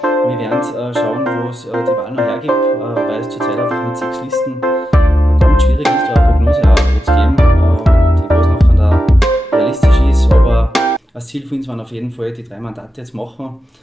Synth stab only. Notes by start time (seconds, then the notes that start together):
0.03 D4 F4 A4 C5
0.51 D4 F4 A4 C5
0.95 D4 F4 A4 C5
1.26 C4 F4 A#4 C5
1.74 C4 F4 A#4 C5
2.18 C4 F4 A#4 C5
2.48 D4 E4 G4 C5
2.96 D4 E4 G4 C5
3.40 D4 E4 G4 C5
3.71 C4 F4 A4 C5
4.01 C4 F4 A4 C5
4.62 C4 F4 A4 C5
4.93 D4 F4 A4 C5
5.41 D4 F4 A4 C5
5.85 D4 F4 A4 C5
6.15 D4 F4 A4 C5
6.63 D4 F4 A4 C5
7.07 D4 F4 A4 C5
7.38 D4 E4 G4 A#4
7.86 D4 E4 G4 A#4
8.30 D4 E4 G4 A#4
8.91 D4 E4 G4 A#4
9.52 D4 E4 G4 A#4
9.83 C4 E4 G4 A#4
10.31 C4 E4 G4 A#4
10.75 C4 E4 G4 A#4